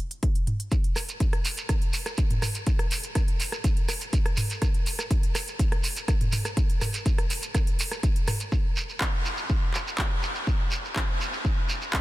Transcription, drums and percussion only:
0.11 closed hi-hat
0.23 kick, closed hi-hat
0.35 closed hi-hat
0.47 closed hi-hat, mid tom
0.60 closed hi-hat
0.71 kick, closed hi-hat, shekere
0.84 closed hi-hat
0.96 cross-stick, open hi-hat, shekere
1.09 closed hi-hat, shekere
1.20 kick, closed hi-hat, shekere
1.33 cross-stick, closed hi-hat
1.45 open hi-hat, shekere
1.57 closed hi-hat, shekere
1.69 kick, cross-stick, closed hi-hat, shekere
1.82 closed hi-hat
1.93 open hi-hat, shekere
2.06 cross-stick, closed hi-hat, shekere
2.17 kick, closed hi-hat, shekere
2.30 closed hi-hat, mid tom
2.42 cross-stick, mid tom, open hi-hat, shekere
2.54 closed hi-hat, shekere
2.67 kick, closed hi-hat, shekere
2.79 cross-stick, closed hi-hat
2.91 open hi-hat, shekere
3.03 closed hi-hat, shekere
3.15 kick, cross-stick, closed hi-hat, shekere
3.28 closed hi-hat
3.40 open hi-hat, shekere
3.52 cross-stick, closed hi-hat, shekere
3.64 kick, closed hi-hat, shekere
3.77 closed hi-hat
3.89 cross-stick, open hi-hat, shekere
4.01 closed hi-hat, shekere
4.13 kick, closed hi-hat, shekere
4.26 cross-stick, closed hi-hat
4.37 mid tom, open hi-hat, shekere
4.50 closed hi-hat, shekere
4.62 kick, cross-stick, closed hi-hat, shekere
4.74 closed hi-hat
4.86 open hi-hat, shekere
4.99 cross-stick, closed hi-hat, shekere
5.11 kick, closed hi-hat, shekere
5.23 closed hi-hat
5.35 cross-stick, open hi-hat, shekere
5.48 closed hi-hat, shekere
5.59 kick, closed hi-hat, shekere
5.72 cross-stick, closed hi-hat
5.83 open hi-hat, shekere
5.96 closed hi-hat, shekere
6.08 kick, cross-stick, closed hi-hat, shekere
6.21 closed hi-hat, mid tom
6.32 mid tom, open hi-hat, shekere
6.45 cross-stick, closed hi-hat, shekere
6.57 kick, closed hi-hat, shekere
6.70 closed hi-hat
6.81 cross-stick, mid tom, open hi-hat, shekere
6.94 closed hi-hat, shekere
7.06 kick, closed hi-hat, shekere
7.18 cross-stick, closed hi-hat
7.30 open hi-hat, shekere
7.42 closed hi-hat, shekere
7.55 kick, cross-stick, closed hi-hat, shekere
7.67 closed hi-hat
7.79 open hi-hat, shekere
7.92 cross-stick, closed hi-hat, shekere
8.03 kick, closed hi-hat, shekere
8.16 closed hi-hat
8.27 cross-stick, mid tom, open hi-hat, shekere
8.40 closed hi-hat, shekere
8.52 kick, shekere
8.77 shekere
8.89 shekere
9.01 kick, clap, shekere
9.25 shekere
9.37 shekere
9.49 kick, shekere
9.74 clap, shekere
9.87 shekere
9.98 kick, clap, shekere
10.23 shekere
10.35 shekere
10.47 kick, shekere
10.71 shekere
10.85 shekere
10.96 kick, clap, shekere
11.21 shekere
11.33 shekere
11.45 kick, shekere
11.69 shekere
11.81 shekere
11.93 kick, clap, shekere

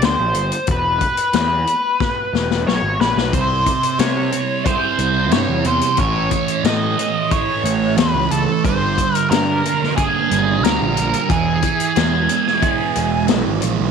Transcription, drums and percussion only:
0.02 snare, closed hi-hat
0.34 closed hi-hat
0.52 closed hi-hat
0.67 kick, closed hi-hat
1.01 kick, closed hi-hat
1.17 closed hi-hat
1.33 snare, closed hi-hat
1.67 closed hi-hat
2.00 kick, snare
2.35 snare
2.51 snare
2.68 snare
3.01 snare
3.18 snare
3.33 kick, closed hi-hat
3.66 kick, closed hi-hat
3.83 closed hi-hat
3.99 snare, closed hi-hat
4.32 closed hi-hat
4.66 kick, closed hi-hat
4.99 closed hi-hat
5.31 snare, closed hi-hat
5.64 closed hi-hat
5.81 closed hi-hat
5.97 kick, closed hi-hat
6.31 kick, closed hi-hat
6.48 closed hi-hat
6.64 snare, closed hi-hat
6.99 closed hi-hat
7.31 kick, closed hi-hat
7.65 closed hi-hat
7.97 snare, closed hi-hat
8.31 closed hi-hat
8.65 kick, closed hi-hat
8.98 kick, closed hi-hat
9.15 closed hi-hat
9.31 snare, closed hi-hat
9.65 closed hi-hat
9.84 snare
9.97 kick, closed hi-hat
10.31 closed hi-hat
10.64 snare, closed hi-hat
10.97 closed hi-hat
11.13 closed hi-hat
11.30 kick, closed hi-hat
11.62 kick, closed hi-hat
11.80 closed hi-hat
11.96 snare, closed hi-hat
12.29 closed hi-hat
12.47 snare
12.62 kick, closed hi-hat
12.95 closed hi-hat
13.28 snare, closed hi-hat
13.62 closed hi-hat

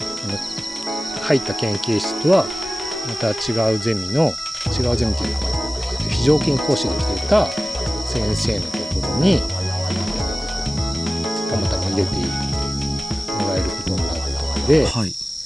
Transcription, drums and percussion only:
0.00 kick, snare, closed hi-hat
0.17 closed hi-hat
0.29 snare
0.58 kick, snare, closed hi-hat
0.76 closed hi-hat
1.16 kick, snare, closed hi-hat
1.34 closed hi-hat
1.46 snare
1.63 closed hi-hat
1.75 kick, snare, closed hi-hat
1.92 closed hi-hat
2.04 snare
2.33 kick, snare, closed hi-hat
2.50 snare, closed hi-hat
2.52 closed hi-hat
2.56 closed hi-hat
2.58 closed hi-hat
2.60 snare, closed hi-hat
2.80 snare
2.91 kick, snare, closed hi-hat
3.09 snare, closed hi-hat
3.20 snare
3.38 snare, closed hi-hat
4.46 closed hi-hat
4.54 closed hi-hat
4.57 closed hi-hat
4.61 closed hi-hat
4.63 closed hi-hat
4.65 kick, closed hi-hat
4.66 closed hi-hat
4.84 closed hi-hat
5.24 snare, closed hi-hat
5.42 snare, closed hi-hat
5.53 kick, shaker
5.83 closed hi-hat
6.00 closed hi-hat
6.12 kick
6.29 closed hi-hat
6.41 snare, closed hi-hat
6.58 closed hi-hat
6.71 shaker
6.99 kick, closed hi-hat
7.17 closed hi-hat
7.19 closed hi-hat
7.22 closed hi-hat
7.24 closed hi-hat
7.26 closed hi-hat
7.52 closed hi-hat
7.58 snare
7.75 closed hi-hat
7.86 kick, snare, shaker
8.15 closed hi-hat
8.39 closed hi-hat
8.45 kick, snare
8.49 snare
8.53 snare
8.58 snare
8.62 snare, closed hi-hat
8.65 snare
8.68 snare
8.71 snare
8.74 snare, closed hi-hat
8.91 kick, closed hi-hat
9.03 snare, shaker
9.32 kick, closed hi-hat
9.50 closed hi-hat
9.90 snare, closed hi-hat
9.96 snare
10.00 snare
10.08 snare, closed hi-hat
10.10 snare
10.16 snare, shaker
10.20 kick
10.48 closed hi-hat
10.66 closed hi-hat
10.78 kick
10.95 closed hi-hat
11.07 snare, closed hi-hat
11.24 closed hi-hat
11.36 shaker
11.65 kick, closed hi-hat
11.82 closed hi-hat
12.23 snare, closed hi-hat
12.33 closed hi-hat
12.40 snare, closed hi-hat
12.43 closed hi-hat
12.48 kick, closed hi-hat
12.53 closed hi-hat, shaker
12.58 closed hi-hat
12.62 closed hi-hat
12.81 closed hi-hat
12.99 closed hi-hat
13.11 kick, snare
13.28 closed hi-hat
13.40 snare, closed hi-hat
13.57 kick, closed hi-hat
13.69 snare, shaker
13.98 kick, closed hi-hat
14.15 closed hi-hat
14.56 snare, closed hi-hat
14.73 snare, closed hi-hat
14.85 kick, shaker

